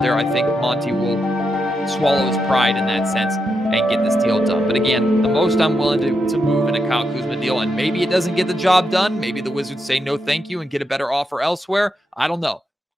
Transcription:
Already playing: string section D3 F3 F4, handpan F5
0.00 handpan D3 G5
0.31 handpan D5
0.47 handpan A#4
0.92 string section G3 D4 A#4, handpan G3 F4
1.23 handpan G5
1.40 handpan F5
1.54 handpan G5
1.71 handpan G5
2.03 handpan E5 G5
2.18 handpan G3
2.34 handpan G5
2.49 handpan G3 G5
2.67 handpan G5
2.81 handpan E5
2.98 handpan E5
3.13 handpan G5
3.46 string section A3 C4, handpan A3
3.65 handpan E5
3.72 handpan D5
3.80 handpan E5
3.91 handpan F5
4.00 handpan D5
4.08 handpan E5
4.15 handpan D5
4.26 handpan A#4
4.35 handpan A4
4.42 handpan A#4
4.51 handpan A4
4.60 handpan A#4
4.70 handpan F4 A4
4.79 handpan A#4
4.87 handpan A3 A4
4.98 handpan A#4
5.08 handpan A4
5.17 handpan A#4
5.25 handpan A3 A4 F5
5.35 handpan F4
5.46 handpan E4
5.54 handpan F4
5.62 handpan E4
5.74 handpan F4
5.84 handpan E4 F4
5.93 handpan F4
6.03 handpan E4
6.13 handpan F4
6.25 handpan E4
6.34 handpan F4
6.42 string section D3 A3 F4, handpan D3 D4
6.47 handpan D5
6.51 handpan D5

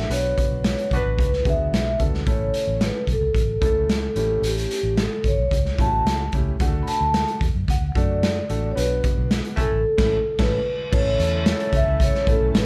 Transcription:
0.10 fingered electric bass B1, grand piano B3 D4 F#4 B4, vibraphone C#5, closed hi-hat
0.38 kick, closed hi-hat
0.51 fingered electric bass B1
0.64 snare, closed hi-hat
0.78 closed hi-hat
0.91 fingered electric bass B1, horn section B3 D4 F#4 B4, kick, closed hi-hat
0.95 vibraphone B4
1.05 fingered electric bass A1
1.19 fingered electric bass C#2, kick, closed hi-hat
1.33 snare
1.45 fingered electric bass D2, grand piano B3 D4 F#4 G#4, vibraphone E5, kick, closed hi-hat
1.72 fingered electric bass B1, snare, closed hi-hat
1.99 fingered electric bass D2, grand piano B3 D4 F#4 A4, kick, closed hi-hat
2.14 snare
2.26 fingered electric bass A1, grand piano A3 C#4 E4 A4, vibraphone C#5, kick, closed hi-hat
2.54 closed hi-hat
2.67 fingered electric bass A1
2.81 vibraphone B4, snare, closed hi-hat
3.07 fingered electric bass B1, kick, closed hi-hat
3.12 vibraphone A4
3.21 fingered electric bass C#2
3.34 fingered electric bass A1, kick, closed hi-hat
3.61 fingered electric bass C#2, grand piano A3 C#4 E4 A4, kick, closed hi-hat
3.65 vibraphone A4
3.89 snare, closed hi-hat
4.16 fingered electric bass A1, grand piano A3 C#4 E4 G4, closed hi-hat
4.42 fingered electric bass A1, closed hi-hat
4.48 vibraphone G4
4.58 closed hi-hat
4.71 closed hi-hat
4.83 fingered electric bass A1
4.97 vibraphone A4, snare, closed hi-hat
5.24 fingered electric bass G1, kick, closed hi-hat
5.28 vibraphone C#5
5.38 fingered electric bass B1
5.51 fingered electric bass C#2, kick, closed hi-hat
5.65 snare
5.79 fingered electric bass A1, grand piano A3 C#4 E4 F4, vibraphone A5, kick, closed hi-hat
5.86 grand piano F#4
6.05 fingered electric bass C#2, snare, closed hi-hat
6.32 fingered electric bass C#2, grand piano A3 C#4 E4 G4, kick, closed hi-hat
6.60 fingered electric bass D2, grand piano A3 D4 F#4 G#4, vibraphone F#5, kick, closed hi-hat
6.68 grand piano A4
6.83 vibraphone B5
6.87 vibraphone A5, closed hi-hat
7.01 fingered electric bass D2
7.14 snare, closed hi-hat
7.28 closed hi-hat
7.41 fingered electric bass E2, kick, closed hi-hat
7.55 fingered electric bass F#2
7.68 fingered electric bass D2, vibraphone F#5, kick, closed hi-hat
7.95 fingered electric bass F#2, grand piano A3 D4 F#4 A4, vibraphone D5, kick, closed hi-hat
8.23 snare, closed hi-hat
8.50 fingered electric bass A1, grand piano A3 D4 F#4 A4, closed hi-hat
8.71 grand piano B3 D4, vibraphone C#5
8.76 fingered electric bass B1, grand piano F#4 B4, vibraphone B4, closed hi-hat
9.04 kick, closed hi-hat
9.18 fingered electric bass B1
9.31 snare, closed hi-hat
9.45 closed hi-hat
9.56 fingered electric bass B1, horn section A3 C#4 E4 A4, kick, closed hi-hat
9.60 vibraphone A4
9.72 fingered electric bass A1
9.98 fingered electric bass A1, grand piano A3 C#4 E4 A4, kick, snare, crash
10.15 vibraphone A4
10.39 fingered electric bass A1, grand piano A3 C#4 E4 A4, vibraphone B4, kick, snare, crash
10.91 fingered electric bass A1, tonewheel organ E3 A3 C#4 A4, horn section A3 C#4 E4 A4, grand piano A3 C#4 E4 A4, vibraphone C#5, kick, crash
11.19 fingered electric bass E2, closed hi-hat
11.46 snare, closed hi-hat
11.60 closed hi-hat
11.73 fingered electric bass C#2, vibraphone E5, kick, closed hi-hat
11.87 fingered electric bass C#2
12.00 vibraphone C#5, kick, closed hi-hat
12.15 snare
12.27 fingered electric bass A1, grand piano A3 B3 E4 A4, vibraphone A4, kick, closed hi-hat
12.33 grand piano C#4
12.41 fingered electric bass B1
12.55 fingered electric bass A1, vibraphone B4, snare, closed hi-hat

